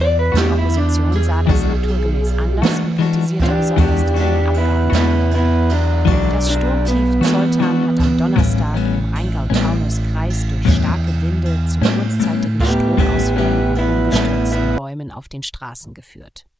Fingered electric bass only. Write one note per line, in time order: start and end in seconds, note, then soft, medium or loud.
0.00 0.30 E2 medium
0.34 1.44 E2 medium
1.49 2.59 B1 medium
2.62 3.73 E3 medium
3.78 4.89 E2 medium
4.92 6.03 E2 medium
6.07 7.18 B1 medium
7.21 8.33 E3 medium
8.38 9.49 A1 medium
9.51 10.62 A1 medium
10.68 11.79 E2 medium
11.81 12.93 A2 medium
12.98 14.09 A1 medium
14.12 14.78 A1 medium